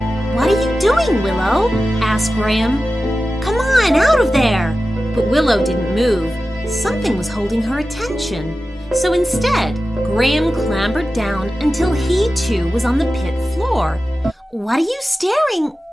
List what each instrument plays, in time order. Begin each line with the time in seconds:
Already playing: sub bass A1, felt piano A2 D5, string section C4 E4 E5
0.00 marimba A5
0.22 marimba C5
0.42 felt piano C4 E4 A4 C5, marimba A4
0.86 marimba A5
1.07 marimba A4
1.29 marimba A5
1.51 marimba C5
1.72 felt piano A2 A4, marimba A4
2.37 marimba A4
2.59 marimba A5
2.82 marimba C5
3.03 felt piano C4 E4 A4, marimba A4
3.46 marimba A5
3.69 marimba A4
3.90 felt piano E5, marimba A5
4.12 marimba C5, felt piano C5
4.34 sub bass A1, felt piano A2 D5, string section C4 E4 E5
4.96 felt piano B4
5.18 felt piano C5
5.39 felt piano B4
5.58 felt piano C4 E4 A4 C5
6.64 felt piano A4
6.84 sub bass G#1, felt piano G#2 B4, string section D4
8.09 felt piano D4 E4 G#4
8.91 felt piano C5
9.33 sub bass A1, felt piano A2 B4, string section C4 E4 E5
9.97 felt piano C5
10.16 felt piano A4
10.39 felt piano B4
10.56 felt piano C4 E4 A4 C5
11.80 felt piano C2 G4, sub bass C2
13.03 felt piano C4 E4 C5
14.24 sub bass A1, felt piano A2 E5, string section C4 E4 E5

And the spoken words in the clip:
What are you doing, Willow? asked Graham. Come on, out of there! But Willow didn't move. Something was holding her attention. So instead, Graham clambered down until he too was on the pit floor. What are you staring?